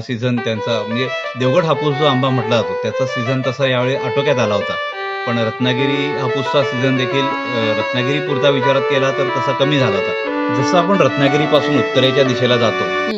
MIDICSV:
0, 0, Header, 1, 4, 480
1, 0, Start_track
1, 0, Key_signature, 1, "major"
1, 0, Tempo, 674157
1, 151, Time_signature, 4, 2, 24, 8
1, 4468, Tempo, 664452
1, 9408, End_track
2, 0, Start_track
2, 0, Title_t, "Violin"
2, 0, Program_c, 0, 40
2, 265, Note_on_c, 0, 67, 63
2, 315, Note_off_c, 0, 67, 0
2, 400, Note_on_c, 0, 71, 64
2, 644, Note_on_c, 0, 74, 70
2, 655, Note_off_c, 0, 71, 0
2, 760, Note_off_c, 0, 74, 0
2, 766, Note_on_c, 0, 76, 68
2, 879, Note_off_c, 0, 76, 0
2, 885, Note_on_c, 0, 74, 65
2, 931, Note_off_c, 0, 74, 0
2, 1002, Note_on_c, 0, 72, 73
2, 1117, Note_off_c, 0, 72, 0
2, 1123, Note_on_c, 0, 71, 69
2, 1170, Note_off_c, 0, 71, 0
2, 1234, Note_on_c, 0, 69, 65
2, 1353, Note_off_c, 0, 69, 0
2, 1361, Note_on_c, 0, 66, 65
2, 1595, Note_off_c, 0, 66, 0
2, 1603, Note_on_c, 0, 67, 62
2, 1721, Note_on_c, 0, 69, 63
2, 1732, Note_off_c, 0, 67, 0
2, 1840, Note_off_c, 0, 69, 0
2, 1852, Note_on_c, 0, 71, 67
2, 2079, Note_off_c, 0, 71, 0
2, 2083, Note_on_c, 0, 72, 67
2, 2199, Note_off_c, 0, 72, 0
2, 2203, Note_on_c, 0, 74, 66
2, 2318, Note_off_c, 0, 74, 0
2, 2321, Note_on_c, 0, 76, 63
2, 2369, Note_off_c, 0, 76, 0
2, 2444, Note_on_c, 0, 74, 55
2, 2491, Note_off_c, 0, 74, 0
2, 2572, Note_on_c, 0, 72, 70
2, 2617, Note_off_c, 0, 72, 0
2, 2688, Note_on_c, 0, 71, 66
2, 2800, Note_off_c, 0, 71, 0
2, 2806, Note_on_c, 0, 69, 71
2, 3045, Note_on_c, 0, 71, 74
2, 3056, Note_off_c, 0, 69, 0
2, 3165, Note_on_c, 0, 72, 69
2, 3176, Note_off_c, 0, 71, 0
2, 3281, Note_on_c, 0, 74, 68
2, 3291, Note_off_c, 0, 72, 0
2, 3516, Note_off_c, 0, 74, 0
2, 3525, Note_on_c, 0, 67, 71
2, 3987, Note_off_c, 0, 67, 0
2, 3992, Note_on_c, 0, 69, 65
2, 4478, Note_on_c, 0, 76, 69
2, 4489, Note_off_c, 0, 69, 0
2, 4716, Note_on_c, 0, 74, 63
2, 4726, Note_off_c, 0, 76, 0
2, 4964, Note_on_c, 0, 73, 69
2, 4975, Note_off_c, 0, 74, 0
2, 5919, Note_off_c, 0, 73, 0
2, 5922, Note_on_c, 0, 71, 62
2, 6162, Note_on_c, 0, 74, 61
2, 6173, Note_off_c, 0, 71, 0
2, 6878, Note_off_c, 0, 74, 0
2, 6882, Note_on_c, 0, 73, 70
2, 7353, Note_on_c, 0, 71, 72
2, 7363, Note_off_c, 0, 73, 0
2, 7591, Note_on_c, 0, 69, 61
2, 7602, Note_off_c, 0, 71, 0
2, 7707, Note_off_c, 0, 69, 0
2, 7712, Note_on_c, 0, 71, 64
2, 7759, Note_off_c, 0, 71, 0
2, 7836, Note_on_c, 0, 74, 68
2, 7883, Note_off_c, 0, 74, 0
2, 7948, Note_on_c, 0, 76, 69
2, 8073, Note_on_c, 0, 78, 64
2, 8084, Note_off_c, 0, 76, 0
2, 8192, Note_on_c, 0, 76, 68
2, 8203, Note_off_c, 0, 78, 0
2, 8791, Note_on_c, 0, 74, 86
2, 8802, Note_off_c, 0, 76, 0
2, 9408, Note_off_c, 0, 74, 0
2, 9408, End_track
3, 0, Start_track
3, 0, Title_t, "Viola"
3, 0, Program_c, 1, 41
3, 4110, Note_on_c, 1, 62, 67
3, 4229, Note_on_c, 1, 66, 69
3, 4240, Note_off_c, 1, 62, 0
3, 4463, Note_off_c, 1, 66, 0
3, 4467, Note_on_c, 1, 69, 72
3, 4516, Note_off_c, 1, 69, 0
3, 4594, Note_on_c, 1, 71, 69
3, 4641, Note_off_c, 1, 71, 0
3, 4714, Note_on_c, 1, 69, 69
3, 4762, Note_off_c, 1, 69, 0
3, 4839, Note_on_c, 1, 67, 69
3, 4951, Note_off_c, 1, 67, 0
3, 4955, Note_on_c, 1, 66, 69
3, 5080, Note_on_c, 1, 64, 75
3, 5090, Note_off_c, 1, 66, 0
3, 5202, Note_on_c, 1, 61, 78
3, 5213, Note_off_c, 1, 64, 0
3, 5433, Note_off_c, 1, 61, 0
3, 5437, Note_on_c, 1, 62, 72
3, 5484, Note_off_c, 1, 62, 0
3, 5562, Note_on_c, 1, 64, 65
3, 5608, Note_off_c, 1, 64, 0
3, 5682, Note_on_c, 1, 66, 72
3, 5922, Note_on_c, 1, 67, 80
3, 5933, Note_off_c, 1, 66, 0
3, 6041, Note_on_c, 1, 69, 74
3, 6051, Note_off_c, 1, 67, 0
3, 6152, Note_off_c, 1, 69, 0
3, 6156, Note_on_c, 1, 71, 81
3, 6204, Note_off_c, 1, 71, 0
3, 6279, Note_on_c, 1, 69, 78
3, 6397, Note_on_c, 1, 67, 71
3, 6408, Note_off_c, 1, 69, 0
3, 6516, Note_off_c, 1, 67, 0
3, 6522, Note_on_c, 1, 66, 72
3, 6643, Note_on_c, 1, 64, 77
3, 6654, Note_off_c, 1, 66, 0
3, 6877, Note_off_c, 1, 64, 0
3, 6881, Note_on_c, 1, 66, 81
3, 6928, Note_off_c, 1, 66, 0
3, 6997, Note_on_c, 1, 67, 77
3, 7123, Note_on_c, 1, 69, 76
3, 7134, Note_off_c, 1, 67, 0
3, 7354, Note_off_c, 1, 69, 0
3, 7359, Note_on_c, 1, 62, 92
3, 7824, Note_off_c, 1, 62, 0
3, 7830, Note_on_c, 1, 62, 73
3, 8314, Note_on_c, 1, 69, 75
3, 8325, Note_off_c, 1, 62, 0
3, 8557, Note_on_c, 1, 67, 74
3, 8568, Note_off_c, 1, 69, 0
3, 8794, Note_on_c, 1, 66, 80
3, 8805, Note_off_c, 1, 67, 0
3, 9408, Note_off_c, 1, 66, 0
3, 9408, End_track
4, 0, Start_track
4, 0, Title_t, "Cello"
4, 0, Program_c, 2, 42
4, 7949, Note_on_c, 2, 43, 78
4, 8068, Note_on_c, 2, 47, 86
4, 8079, Note_off_c, 2, 43, 0
4, 8305, Note_off_c, 2, 47, 0
4, 8309, Note_on_c, 2, 50, 85
4, 8431, Note_on_c, 2, 52, 72
4, 8442, Note_off_c, 2, 50, 0
4, 8547, Note_off_c, 2, 52, 0
4, 8552, Note_on_c, 2, 50, 75
4, 8666, Note_off_c, 2, 50, 0
4, 8670, Note_on_c, 2, 48, 80
4, 8787, Note_off_c, 2, 48, 0
4, 8792, Note_on_c, 2, 47, 86
4, 8840, Note_off_c, 2, 47, 0
4, 8908, Note_on_c, 2, 45, 74
4, 9028, Note_off_c, 2, 45, 0
4, 9031, Note_on_c, 2, 42, 82
4, 9272, Note_on_c, 2, 43, 89
4, 9283, Note_off_c, 2, 42, 0
4, 9405, Note_off_c, 2, 43, 0
4, 9408, End_track
0, 0, End_of_file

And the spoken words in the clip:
सीझन त्यांचा म्हणजे देवगड हापूस जो आंबा म्हटला जातो त्याचा सीझन तसा यावेळी आटोक्यात आला होता. पण रत्नागिरी हापूसचा सीझन देखील रत्नागिरी पुरता विचारात केला तर तसा कमी झाला होता. जसं आपण रत्नागिरीपासून उत्तरेच्या दिशेला जातो